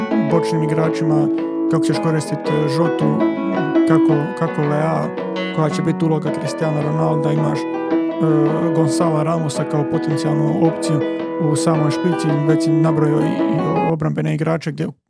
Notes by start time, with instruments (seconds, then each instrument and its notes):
Already playing: steel-string acoustic guitar A2 A3 F#4
0.11 steel-string acoustic guitar C#4 E4
0.29 steel-string acoustic guitar E3 A4, kick
0.68 steel-string acoustic guitar E4
0.83 steel-string acoustic guitar E3 C#4, kick
1.21 steel-string acoustic guitar E4
1.37 steel-string acoustic guitar E3, kick
1.92 steel-string acoustic guitar E2 G#3 B3 G#4, kick
2.28 steel-string acoustic guitar G#3
2.44 steel-string acoustic guitar E3 B4, kick
2.85 steel-string acoustic guitar F#4
3.00 steel-string acoustic guitar A2 C#4, kick
3.20 steel-string acoustic guitar E4
3.36 steel-string acoustic guitar C#4
3.52 steel-string acoustic guitar E3 F#4, kick
3.75 steel-string acoustic guitar E4
3.92 steel-string acoustic guitar C#4
4.09 steel-string acoustic guitar B2 B3, kick
4.46 steel-string acoustic guitar F#3 B3
4.63 steel-string acoustic guitar F#3, kick
5.03 steel-string acoustic guitar F#3
5.17 steel-string acoustic guitar F#2 E3, kick
5.36 steel-string acoustic guitar F#3
5.54 steel-string acoustic guitar F#3
5.70 steel-string acoustic guitar F#3, kick
6.25 steel-string acoustic guitar E2 G#3 B3 E4, kick
6.45 steel-string acoustic guitar D5
6.62 steel-string acoustic guitar G#3 B4
6.81 steel-string acoustic guitar E3, kick
7.36 steel-string acoustic guitar B2 D5, kick
7.55 steel-string acoustic guitar B4
7.74 steel-string acoustic guitar G4
7.91 steel-string acoustic guitar E3 E4, kick
8.11 steel-string acoustic guitar E4
8.29 steel-string acoustic guitar B3
8.46 steel-string acoustic guitar E2 G#3 B3 E4, kick
8.85 steel-string acoustic guitar G#3
9.01 steel-string acoustic guitar E3, kick
9.37 steel-string acoustic guitar B3
9.54 steel-string acoustic guitar B2 G#3, kick
9.94 steel-string acoustic guitar B3
10.10 steel-string acoustic guitar E3, kick
10.48 steel-string acoustic guitar E4
10.65 steel-string acoustic guitar E2 G#3 B3 E4, kick
10.84 steel-string acoustic guitar D5
11.01 steel-string acoustic guitar G#3 B4
11.19 steel-string acoustic guitar E3, kick
11.57 steel-string acoustic guitar B3
11.74 steel-string acoustic guitar B2 D5, kick
11.93 steel-string acoustic guitar B4
12.12 steel-string acoustic guitar G4
12.29 steel-string acoustic guitar E3 E4, kick
12.49 steel-string acoustic guitar E4
12.67 steel-string acoustic guitar B3
12.84 steel-string acoustic guitar E2, kick
13.20 steel-string acoustic guitar G#3 C#4
13.39 steel-string acoustic guitar E3 E4, kick
13.58 steel-string acoustic guitar F#4
13.76 steel-string acoustic guitar G#4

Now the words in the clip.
bočnim igračima, kako ćeš koristiti e, Žotu, kako, kako Lea, koja će biti uloga Cristiano Ronalda, imaš uh, Gonzala Ramosa kao potencijalnu opciju u samoj špici, već nabrojio i obrambene igrače gdje